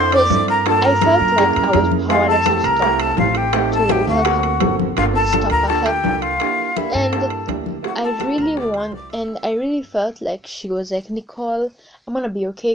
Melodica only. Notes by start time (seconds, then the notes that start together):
Already playing: C5
0.13 D5
0.49 A#4
0.67 A4
0.84 A#4
2.10 F4
2.28 A4
2.64 A#4
3.01 A4
3.19 F4
3.37 G4
3.72 A4
3.91 G4
4.09 F#4
4.98 F4
5.15 A4
5.50 A#4
5.67 A4
5.85 G4
6.21 F4
6.76 E4
6.94 A4
7.87 F#4
8.04 A4
8.40 A#4
8.58 D5
8.75 C5
8.94 D5
9.12 E5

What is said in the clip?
because I felt like I was powerless to stop her, to help her. Not stop her, help her. And I really want, and I really felt like she was like, Nicole, I'm gonna be okay,